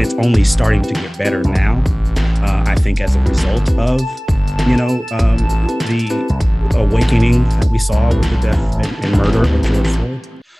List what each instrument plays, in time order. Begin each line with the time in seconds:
Already playing: ambient pad G5
0.04 tine electric piano C4 E4 G4 B4, cabasa
0.23 closed hi-hat, cabasa
0.34 analog synth bass A1, kick, closed hi-hat, cabasa
0.53 closed hi-hat
0.64 cabasa
0.83 tine electric piano C4 E4 G4 B4, closed hi-hat, cabasa
0.95 snare, closed hi-hat, cabasa
1.14 closed hi-hat, cabasa
1.25 tine electric piano C4 E4 G4 B4, cabasa
1.44 slap bass C2, closed hi-hat, cabasa
1.55 analog synth bass A1, kick, closed hi-hat, cabasa
1.86 kick, cabasa
2.05 cabasa
2.13 analog synth bass A1, ambient pad A5, snare, closed hi-hat, cabasa
2.35 closed hi-hat
2.47 cabasa
2.66 closed hi-hat, cabasa
2.76 kick, closed hi-hat, cabasa
2.96 closed hi-hat
3.07 analog synth bass C2, cabasa
3.26 tine electric piano C4 E4 G4 B4, kick, closed hi-hat, cabasa
3.37 snare, closed hi-hat, cabasa
3.57 closed hi-hat, cabasa
3.67 tine electric piano C4 E4 G4 B4, kick, cabasa
3.87 closed hi-hat, cabasa
3.98 closed hi-hat, cabasa
4.17 closed hi-hat
4.28 analog synth bass G1, kick, cabasa
4.48 closed hi-hat, cabasa
4.59 snare, closed hi-hat, cabasa
4.78 closed hi-hat
4.89 cabasa
5.08 closed hi-hat, cabasa
5.19 analog synth bass A1, kick, closed hi-hat, cabasa
5.38 closed hi-hat
5.50 cabasa
5.68 tine electric piano C4 E4 G4 B4, closed hi-hat, cabasa
5.80 snare, closed hi-hat, cabasa
5.86 closed hi-hat
5.90 closed hi-hat
5.99 closed hi-hat, cabasa
6.07 tine electric piano C4 E4 G4 B4, closed hi-hat, cabasa
6.28 slap bass C2, closed hi-hat, cabasa
6.40 analog synth bass A1, kick, closed hi-hat, cabasa
6.71 kick, cabasa
6.91 cabasa
7.01 analog synth bass A1, snare, closed hi-hat, cabasa
7.20 closed hi-hat
7.32 cabasa
7.51 closed hi-hat, cabasa
7.62 kick, closed hi-hat, cabasa
7.81 closed hi-hat, cabasa
7.92 analog synth bass C2, cabasa
8.11 tine electric piano C4 E4 G4 B4, kick, closed hi-hat, cabasa
8.23 snare, closed hi-hat, cabasa
8.34 analog synth bass B1
8.42 closed hi-hat, cabasa
8.52 slap bass A1, tine electric piano C4 E4 G4 B4, kick, snare, cabasa
8.72 closed hi-hat, cabasa
8.83 snare, closed hi-hat, cabasa
9.02 snare, closed hi-hat
9.13 slap bass A1, tine electric piano C4 E4 G4 B4, kick, cabasa
9.24 snare
9.32 tine electric piano C4 E4 G4 B4, closed hi-hat, cabasa
9.44 analog synth bass D2, snare, cabasa
9.63 analog synth bass A1, snare, closed hi-hat, cabasa
9.74 tine electric piano C4 E4 G4 B4, cabasa
9.85 snare
9.93 closed hi-hat, cabasa
10.04 analog synth pad A3 E4 G4 C5, ambient pad C4
10.24 closed hi-hat
10.33 ambient pad G5